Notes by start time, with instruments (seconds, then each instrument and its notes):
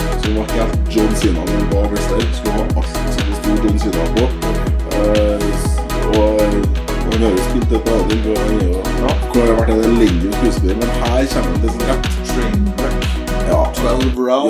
Already playing: analog synth pad E3 B3 F#4 G#4 D#5
0.00 analog synth bass E1, supersaw synth E3 D#4 E4 G#4 B4 D#5
0.12 synth pluck F#4, closed hi-hat, shaker
0.24 synth pluck E3, kick, clap, closed hi-hat, shaker
0.37 synth pluck E3, closed hi-hat, shaker
0.49 analog synth bass E1, supersaw synth E3 D#4 E4 G#4 B4 D#5, synth pluck D#4, open hi-hat, shaker
0.61 synth pluck E3, closed hi-hat, shaker
0.73 synth pluck E3, kick, closed hi-hat, shaker
0.86 synth pluck E3, closed hi-hat, shaker
0.98 analog synth bass E1, supersaw synth E3 D#4 E4 G#4 B4 D#5, synth pluck B3, open hi-hat, shaker
1.11 synth pluck E3, closed hi-hat, shaker
1.22 synth pluck E3, kick, clap, closed hi-hat, shaker
1.35 synth pluck D#4, closed hi-hat, shaker
1.47 analog synth bass E1, synth pluck E3, supersaw synth E3 D#4 E4 G#4 B4 D#5, open hi-hat, shaker
1.60 synth pluck E3, closed hi-hat, shaker
1.72 synth pluck G#4, kick, closed hi-hat, shaker
1.84 synth pluck B3, closed hi-hat, high woodblock, shaker
1.96 analog synth bass E1, supersaw synth E3 D#4 E4 G#4 B4 D#5, synth pluck B3, open hi-hat, shaker
2.09 synth pluck B4, closed hi-hat, shaker
2.21 synth pluck B3, kick, clap, closed hi-hat, shaker
2.34 synth pluck B3, closed hi-hat, shaker
2.45 analog synth bass E1, supersaw synth E3 D#4 E4 G#4 B4 D#5, synth pluck G#4, open hi-hat, shaker
2.58 synth pluck B3, closed hi-hat, shaker
2.70 synth pluck B3, kick, closed hi-hat, shaker
2.83 synth pluck B3, clap, closed hi-hat, shaker
2.95 analog synth bass E1, supersaw synth E3 D#4 E4 G#4 B4 D#5, synth pluck E4, open hi-hat, shaker
3.07 synth pluck B3, closed hi-hat, shaker
3.19 synth pluck B3, kick, clap, closed hi-hat, shaker
3.32 synth pluck G#4, closed hi-hat, shaker
3.44 analog synth bass E1, supersaw synth E3 D#4 E4 G#4 B4 D#5, synth pluck B3, open hi-hat, shaker
3.56 synth pluck B3, closed hi-hat, shaker
3.68 synth pluck E4, kick, closed hi-hat, shaker
3.81 synth pluck E3, closed hi-hat, high woodblock, shaker
3.93 analog synth bass E1, synth pluck E3, supersaw synth E3 D#4 E4 G#4 B4 D#5, open hi-hat, shaker
4.06 synth pluck G#4, closed hi-hat, shaker
4.17 synth pluck E3, kick, clap, closed hi-hat, shaker
4.30 synth pluck E3, closed hi-hat, shaker
4.42 analog synth bass E1, supersaw synth E3 D#4 E4 G#4 B4 D#5, synth pluck E4, open hi-hat, shaker
4.55 synth pluck E3, closed hi-hat, shaker
4.67 synth pluck E3, kick, closed hi-hat, shaker
4.79 synth pluck E3, closed hi-hat, shaker
4.91 analog synth bass E1, supersaw synth E3 D#4 E4 G#4 B4 D#5, synth pluck C#4, open hi-hat, shaker
5.04 synth pluck E3, closed hi-hat, shaker
5.16 synth pluck E3, kick, clap, closed hi-hat, shaker
5.29 synth pluck E4, closed hi-hat, shaker
5.40 analog synth bass E1, synth pluck E3, supersaw synth E3 D#4 E4 G#4 B4 D#5, open hi-hat, shaker
5.53 synth pluck E3, closed hi-hat, shaker
5.65 synth pluck G#4, kick, closed hi-hat, shaker
5.78 synth pluck B3, closed hi-hat, high woodblock, shaker
5.90 analog synth bass E1, supersaw synth E3 D#4 E4 G#4 B4 D#5, synth pluck B3, open hi-hat, shaker
6.02 synth pluck B4, closed hi-hat, shaker
6.14 synth pluck B3, kick, clap, closed hi-hat, shaker
6.27 synth pluck B3, closed hi-hat, shaker
6.39 analog synth bass E1, supersaw synth E3 D#4 E4 G#4 B4 D#5, synth pluck G#4, open hi-hat, shaker
6.52 synth pluck B3, closed hi-hat, shaker
6.63 synth pluck B3, kick, closed hi-hat, shaker
6.76 synth pluck B3, clap, closed hi-hat, shaker
6.88 analog synth bass E1, supersaw synth E3 D#4 E4 G#4 B4 C#5, synth pluck G#4, open hi-hat, shaker
7.01 synth pluck B3, closed hi-hat, shaker
7.13 synth pluck B3, kick, clap, closed hi-hat, shaker
7.25 supersaw synth E3 D#4 E4 G#4 B4 D#5, synth pluck B4, closed hi-hat, high woodblock, shaker
7.37 analog synth bass E1, supersaw synth E3 D#4 E4 G#4 B4 D#5, synth pluck B3, open hi-hat, shaker
7.50 synth pluck B3, closed hi-hat, shaker
7.62 analog synth pad B3, synth pluck F#4, kick, closed hi-hat, shaker
7.74 synth pluck B3, closed hi-hat, high woodblock, shaker
7.86 analog synth bass E1, supersaw synth E3 B3 D#4 F#4 B4 D#5, synth pluck B3, open hi-hat, shaker
7.99 synth pluck A4, closed hi-hat, shaker
8.11 synth pluck B3, kick, clap, closed hi-hat, shaker
8.24 synth pluck B3, closed hi-hat, shaker
8.36 analog synth bass E1, supersaw synth E3 B3 D#4 F#4 B4 D#5, synth pluck F#4, open hi-hat, shaker
8.48 synth pluck B3, closed hi-hat, shaker
8.60 synth pluck B3, kick, closed hi-hat, shaker
8.73 synth pluck B3, closed hi-hat, shaker
8.85 analog synth bass E1, supersaw synth E3 B3 D#4 F#4 B4 D#5, synth pluck D#4, open hi-hat, shaker
8.97 synth pluck B3, closed hi-hat, shaker
9.09 synth pluck B3, kick, clap, closed hi-hat, shaker
9.22 synth pluck F#4, closed hi-hat, shaker
9.34 analog synth bass E1, supersaw synth E3 B3 D#4 F#4 B4 D#5, synth pluck B3, open hi-hat, shaker
9.47 synth pluck B3, closed hi-hat, shaker
9.59 synth pluck F#4, kick, closed hi-hat, shaker
9.71 synth pluck B3, closed hi-hat, high woodblock, shaker
9.83 analog synth bass E1, supersaw synth E3 B3 D#4 F#4 B4 D#5, synth pluck B3, open hi-hat, shaker
9.96 synth pluck A4, closed hi-hat, shaker
10.08 synth pluck B3, kick, clap, closed hi-hat, shaker
10.20 synth pluck B3, closed hi-hat, shaker
10.32 analog synth bass E1, supersaw synth E3 B3 D#4 F#4 B4 D#5, synth pluck F#4, open hi-hat, shaker
10.45 synth pluck B3, closed hi-hat, shaker
10.57 synth pluck B3, kick, closed hi-hat, shaker
10.70 synth pluck B3, clap, closed hi-hat, shaker
10.81 analog synth bass E1, supersaw synth E3 B3 D#4 F#4 B4 D#5, synth pluck D#4, open hi-hat, shaker
10.94 synth pluck B3, closed hi-hat, shaker
11.06 synth pluck B3, kick, clap, closed hi-hat, shaker
11.19 synth pluck F#4, closed hi-hat, shaker
11.31 analog synth bass E1, supersaw synth E3 B3 D#4 F#4 B4 D#5, synth pluck B3, open hi-hat, shaker
11.43 synth pluck B3, closed hi-hat, shaker
11.55 synth pluck D#4, kick, closed hi-hat, shaker
11.68 synth pluck F#3, closed hi-hat, high woodblock, shaker
11.80 analog synth bass E1, supersaw synth E3 B3 D#4 F#4 B4 D#5, synth pluck F#3, open hi-hat, shaker
11.93 synth pluck F#4, closed hi-hat, shaker
12.04 synth pluck F#3, kick, clap, closed hi-hat, shaker
12.17 synth pluck F#3, closed hi-hat, shaker
12.29 analog synth bass E1, supersaw synth E3 B3 D#4 F#4 B4 D#5, synth pluck D#4, open hi-hat, shaker
12.42 synth pluck F#3, closed hi-hat, shaker
12.54 synth pluck F#3, kick, closed hi-hat, shaker
12.66 synth pluck F#3, closed hi-hat, shaker
12.78 analog synth bass E1, supersaw synth E3 B3 D#4 F#4 B4 D#5, synth pluck B3, open hi-hat, shaker
12.91 synth pluck F#3, closed hi-hat, shaker
13.03 synth pluck F#3, kick, clap, closed hi-hat, shaker
13.16 synth pluck D#4, closed hi-hat, shaker
13.27 analog synth bass E1, supersaw synth E3 B3 D#4 F#4 B4 D#5, synth pluck F#3, open hi-hat, shaker
13.40 synth pluck F#3, closed hi-hat, shaker
13.52 synth pluck F#4, kick, closed hi-hat, shaker
13.65 synth pluck B3, closed hi-hat, high woodblock, shaker
13.77 analog synth bass E1, supersaw synth E3 B3 D#4 F#4 B4 D#5, synth pluck B3, open hi-hat, shaker
13.89 synth pluck A4, closed hi-hat, shaker
14.01 synth pluck B3, kick, clap, closed hi-hat, shaker
14.14 synth pluck B3, closed hi-hat